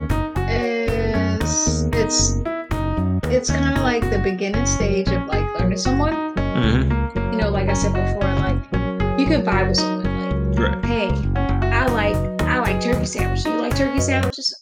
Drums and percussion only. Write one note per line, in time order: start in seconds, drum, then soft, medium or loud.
0.10 cajon bass medium
0.36 cajon bass medium
0.36 cajon slap soft
0.62 cajon slap soft
0.88 cajon bass loud
1.14 cajon slap soft
1.41 cajon slap medium
1.67 cajon slap soft
1.93 cajon bass medium
2.19 cajon slap soft
2.45 cajon slap soft
2.71 cajon bass loud
2.98 cajon slap soft
3.24 cajon slap medium
3.50 cajon slap soft
3.76 cajon bass medium
4.02 cajon bass medium
4.28 cajon slap soft
11.88 cajon bass medium
11.88 shaker medium
12.14 cajon bass medium
12.39 cajon slap loud
12.65 cajon bass medium
12.65 cajon slap soft
12.65 shaker soft
12.93 cajon bass medium
13.18 cajon slap soft
13.18 shaker soft
13.45 cajon slap soft
13.45 shaker soft
13.71 cajon bass loud
13.71 shaker medium
13.97 cajon bass medium
14.23 cajon slap loud